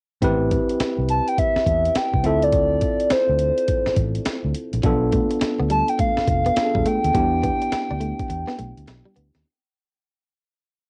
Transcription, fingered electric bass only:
0.23 0.56 A1 loud
0.80 muted fingered electric bass stroke soft
0.98 1.19 C2 medium
1.56 muted fingered electric bass stroke soft
1.66 1.87 E2 loud
1.96 muted fingered electric bass stroke soft
2.14 2.21 C2 medium
2.24 2.79 D2 loud
3.11 muted fingered electric bass stroke soft
3.29 3.50 D2 medium
3.87 muted fingered electric bass stroke soft
3.96 4.17 A1 medium
4.26 muted fingered electric bass stroke soft
4.44 4.52 D2 medium
4.73 4.81 A#1 medium
4.84 5.18 B1 loud
5.42 muted fingered electric bass stroke soft
5.60 5.81 D2 medium
6.18 muted fingered electric bass stroke soft
6.28 6.48 F1 medium
6.57 muted fingered electric bass stroke soft
6.75 6.83 E1 medium
7.05 7.12 D#2 medium
7.15 7.48 E2 loud
7.73 muted fingered electric bass stroke soft
7.91 8.11 D2 medium
8.30 8.43 E2 medium
8.60 8.72 B1 medium
8.78 8.85 D2 medium
9.17 9.30 D2 loud
9.35 9.43 D#2 medium

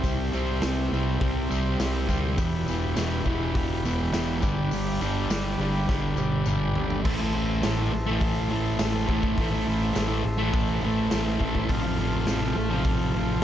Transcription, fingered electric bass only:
0.04 0.29 C2 medium
0.33 0.59 C2 medium
0.63 0.88 C2 loud
0.92 1.17 C2 medium
1.21 1.46 C2 loud
1.51 1.76 C2 loud
1.80 2.05 C2 medium
2.09 2.34 D2 medium
2.38 2.64 E1 medium
2.68 2.93 E1 loud
2.97 3.22 E1 loud
3.26 3.51 E1 medium
3.55 3.81 E1 loud
3.85 4.10 E1 loud
4.14 4.39 E1 medium
4.43 4.68 G1 loud
4.72 4.97 G1 loud
5.01 5.26 G1 loud
5.30 5.55 G1 medium
5.59 5.84 G1 medium
5.89 6.14 G1 medium
6.16 6.42 G1 loud
6.46 6.72 G1 medium
6.76 7.05 G1 medium
7.05 7.33 A1 medium
7.35 7.62 A1 loud
7.64 7.91 A1 loud
7.93 8.20 A1 loud
8.21 8.49 A1 loud
8.51 8.78 A1 loud
8.79 9.07 A1 medium
9.09 9.36 A1 medium
9.38 9.66 A1 medium
9.67 9.94 A1 medium
9.95 10.23 A1 medium
10.25 10.53 A1 medium
10.53 10.81 A1 loud
10.83 11.10 A1 loud
11.12 11.39 A1 medium
11.40 11.68 A1 medium
11.69 11.97 A1 medium
11.98 12.26 A1 medium
12.28 12.55 A1 loud
12.56 12.84 A1 medium
12.85 13.12 A1 medium
13.14 13.41 A1 medium

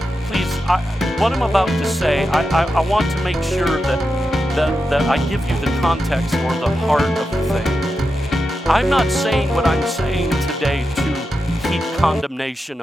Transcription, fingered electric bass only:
0.01 0.28 A#1 medium
0.34 0.68 F#1 medium
0.68 1.08 A1 medium
1.18 1.31 E2 medium
1.34 1.61 C2 medium
1.68 2.02 E2 medium
2.01 2.41 F#1 medium
2.50 2.64 C#2 medium
2.67 2.94 A#1 medium
3.00 3.35 C#2 medium
3.33 3.73 F#1 medium
3.84 3.97 C#2 medium
4.00 4.27 A#1 medium
4.33 4.68 C#2 medium
4.67 5.07 F#1 medium
5.16 5.30 C#2 medium
5.33 5.60 A#1 medium
5.66 5.93 C#2 medium
5.99 6.26 A1 loud
6.33 6.46 E2 medium
6.66 6.93 E2 medium
6.99 7.13 E2 loud
7.32 7.59 F#1 loud
7.65 7.79 C#2 medium
7.98 8.25 C#2 medium
8.32 8.46 C#2 medium
8.65 8.92 F#1 loud
8.99 9.12 C#2 medium
9.32 9.59 C#2 medium
9.65 9.79 C#2 loud
9.99 10.25 F#1 loud
10.32 10.45 C#2 medium
10.65 10.92 C#2 medium
10.98 11.12 C#2 medium
11.32 11.58 A1 loud
11.65 11.78 E2 medium
11.98 12.22 E2 medium

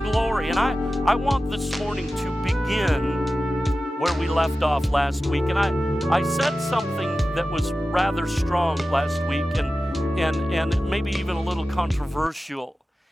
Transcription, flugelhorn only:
0.00 1.33 G4 loud
2.12 2.53 A4 medium
2.52 2.93 B4 loud
2.91 4.86 A4 medium
5.25 6.04 A4 medium
6.03 6.46 C#5 medium
6.44 6.85 E5 loud
6.84 7.02 C#5 medium
7.03 7.56 D5 medium
7.63 8.02 D5 medium
8.01 8.39 B4 medium
8.41 8.81 C#5 medium
8.79 9.59 D5 loud
9.57 9.95 E5 medium
9.96 10.80 C#5 medium

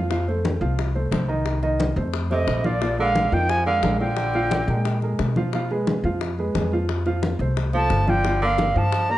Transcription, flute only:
2.33 2.68 D#5 medium
2.66 2.99 D5 medium
3.00 3.35 F5 medium
3.33 3.51 G5 loud
3.49 3.65 G#5 loud
3.66 3.98 F5 loud
4.00 4.98 G5 medium
7.76 8.11 A5 loud
8.09 8.43 G5 loud
8.44 8.79 F5 medium
8.78 9.13 A5 loud
9.11 9.17 A#5 loud

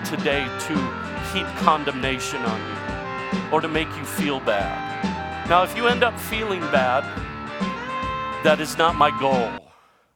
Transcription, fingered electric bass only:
0.00 0.30 A2 medium
0.31 0.73 G2 medium
0.73 1.15 F2 medium
1.17 1.59 E2 medium
1.59 2.01 D2 medium
2.02 2.44 C2 medium
2.46 2.88 G1 medium
2.88 3.30 A#1 medium
3.31 3.73 A1 medium
4.17 4.59 B1 medium
4.60 5.02 A1 medium
5.03 5.44 E2 medium
5.45 5.87 D2 medium
5.88 6.30 F2 medium
6.31 6.72 A2 medium
6.73 7.15 G2 medium
7.17 7.44 D2 medium
7.46 muted fingered electric bass stroke soft
7.60 7.87 C2 medium
7.89 muted fingered electric bass stroke soft
8.02 8.44 D2 medium
8.45 8.87 B1 medium
8.88 9.30 A1 medium
9.31 9.58 C2 medium

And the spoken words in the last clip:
today to heap condemnation on you or to make you feel bad. Now, if you end up feeling bad, that is not my goal.